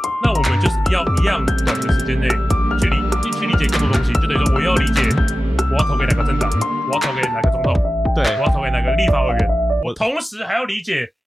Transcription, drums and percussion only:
0.04 closed hi-hat
0.24 kick
0.35 closed hi-hat
0.45 clap, closed hi-hat
0.65 kick, cross-stick, closed hi-hat
0.86 kick, closed hi-hat
1.17 kick, closed hi-hat
1.48 cross-stick, closed hi-hat
1.58 closed hi-hat
1.68 clap, closed hi-hat
1.75 closed hi-hat
1.82 closed hi-hat
1.89 kick
2.00 closed hi-hat
2.30 cross-stick, closed hi-hat
2.50 kick, closed hi-hat
2.82 kick, closed hi-hat
3.12 cross-stick, closed hi-hat
3.23 closed hi-hat
3.33 closed hi-hat
3.53 kick
3.64 closed hi-hat
3.69 closed hi-hat
3.74 clap, closed hi-hat
3.79 closed hi-hat
3.94 kick, cross-stick, clap, closed hi-hat
4.15 kick, closed hi-hat
4.46 kick, closed hi-hat
4.76 cross-stick, closed hi-hat
4.87 closed hi-hat
4.97 clap, closed hi-hat
5.04 closed hi-hat
5.11 closed hi-hat
5.18 kick
5.28 closed hi-hat
5.59 cross-stick, closed hi-hat
5.79 kick, closed hi-hat
6.10 kick, closed hi-hat
6.41 cross-stick, closed hi-hat
6.52 closed hi-hat
6.61 closed hi-hat
6.93 closed hi-hat
7.02 clap, closed hi-hat
7.23 cross-stick, closed hi-hat
7.44 kick
7.75 kick
8.26 clap
8.46 kick
9.08 kick
9.39 kick

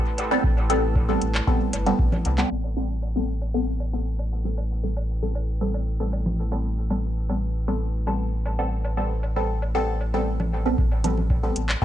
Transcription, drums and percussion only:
0.18 closed hi-hat, low woodblock
0.44 kick
0.57 low woodblock
0.70 closed hi-hat
0.96 kick, low woodblock
1.22 closed hi-hat
1.35 clap, low woodblock
1.47 kick
1.73 closed hi-hat, low woodblock
1.86 closed hi-hat
1.99 kick
2.12 low conga, low woodblock
2.25 closed hi-hat
2.38 clap
2.64 low woodblock
3.02 low woodblock
3.42 low woodblock
3.80 low woodblock
4.19 low woodblock
4.58 low woodblock
4.97 low woodblock
5.35 low woodblock
5.74 low woodblock
6.13 low woodblock
6.26 low conga
6.52 low woodblock
6.90 low woodblock
7.29 low woodblock
7.68 low woodblock
8.07 low woodblock
8.46 low woodblock
8.85 low woodblock
9.23 low woodblock
9.62 low woodblock
10.01 low woodblock
10.40 low conga, low woodblock
10.78 kick
10.92 low woodblock
11.04 closed hi-hat, low conga
11.17 low conga
11.30 kick, low woodblock
11.56 closed hi-hat
11.69 clap, low woodblock

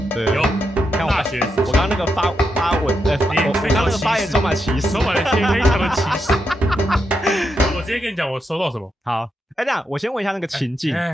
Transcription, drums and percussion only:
0.11 cowbell
0.27 cowbell, djembe slap, djembe tone, high conga
0.44 bombo rim, bombo low, djembe slap, high conga, shekere
0.60 cowbell, djembe tone
0.76 djembe slap, djembe tone, low conga, djembe bass
0.93 cowbell, djembe slap, high conga
1.10 bombo low, high conga, shekere
1.25 cowbell, djembe slap, high conga
1.42 bombo rim, cowbell, high conga, shekere
1.58 djembe slap, djembe tone
1.74 bombo low, cowbell, djembe slap, djembe bass, low conga, shekere
1.91 djembe slap, high conga
2.07 cowbell, high conga, djembe tone
2.23 cowbell, djembe slap, djembe tone, high conga
2.39 bombo rim, bombo low, djembe tone, shekere
2.55 cowbell, djembe slap, djembe tone
2.71 djembe slap, low conga, djembe bass
2.88 cowbell, djembe slap, high conga, djembe tone
3.03 bombo low, high conga, djembe tone, shekere
3.20 cowbell, djembe slap, djembe tone, high conga
3.37 bombo rim, cowbell, djembe slap, high conga
3.54 djembe slap, djembe tone
3.69 bombo low, cowbell, djembe tone, low conga, djembe bass, shekere
3.86 high conga, djembe tone
4.02 cowbell, high conga
4.18 cowbell, djembe slap, high conga
4.35 bombo rim, bombo low, high conga, djembe tone, shekere
4.51 cowbell, djembe tone
4.67 djembe slap, low conga, djembe bass
4.83 cowbell, djembe slap, high conga, djembe tone
5.00 bombo low, djembe slap, high conga, shekere
5.16 cowbell, djembe slap, high conga
5.32 bombo rim, cowbell, high conga, djembe tone, shekere
5.48 djembe slap, djembe tone
5.64 bombo rim, bombo low, cowbell, djembe tone, djembe bass, low conga, shekere
5.81 bombo rim, high conga
5.97 cowbell, djembe slap, djembe tone
6.13 cowbell, djembe slap, high conga, shekere
6.29 bombo rim, bombo low, high conga, djembe tone, shekere
6.46 bombo rim, cowbell, djembe slap, djembe tone, shekere
6.61 djembe slap, djembe tone, low conga, djembe bass
6.77 cowbell, high conga, djembe tone, shekere
6.95 bombo rim, bombo low, shekere
7.11 bombo rim, cowbell, djembe slap, high conga
7.26 bombo rim, cowbell, djembe slap, high conga
7.43 djembe tone, high conga
7.58 bombo low, cowbell, djembe slap, low conga, djembe bass, shekere

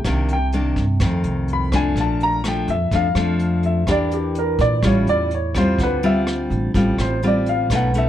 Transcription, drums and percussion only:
0.04 kick, cross-stick, closed hi-hat
0.29 closed hi-hat
0.52 closed hi-hat
0.76 kick, closed hi-hat
1.00 kick, cross-stick, closed hi-hat
1.24 closed hi-hat
1.48 closed hi-hat
1.72 kick, cross-stick, closed hi-hat
1.96 kick, closed hi-hat
2.20 closed hi-hat
2.44 cross-stick, closed hi-hat
2.68 closed hi-hat
2.91 kick, closed hi-hat
3.15 cross-stick, closed hi-hat
3.39 closed hi-hat
3.63 closed hi-hat
3.87 kick, cross-stick, closed hi-hat
4.11 closed hi-hat
4.35 closed hi-hat
4.59 kick, closed hi-hat
4.83 kick, cross-stick, closed hi-hat
5.07 closed hi-hat
5.31 closed hi-hat
5.55 kick, cross-stick, closed hi-hat
5.79 kick, closed hi-hat
6.03 closed hi-hat
6.27 cross-stick, closed hi-hat
6.51 closed hi-hat
6.74 kick, closed hi-hat
6.98 cross-stick, closed hi-hat
7.23 closed hi-hat
7.46 closed hi-hat
7.70 kick, cross-stick, closed hi-hat
7.94 closed hi-hat

